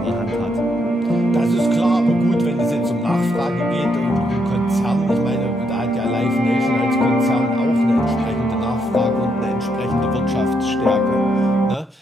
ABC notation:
X:1
M:4/4
L:1/16
Q:1/4=62
K:Eblyd
V:1 name="Ambient pad"
z16 | [B,Gd]16 | [CGc]16 |]
V:2 name="Upright piano"
B,, B D B, F, B D B, F, B D B, F, B D B, | E,,4 [B,DB]4 B,,4 [B,DB]4 | E,,4 [B,Cc]4 E,,4 [B,Cc]4 |]
V:3 name="Cello"
B,12 F,4 | G,4 B,4 C6 B,2 | A,4 G,6 z2 G,4 |]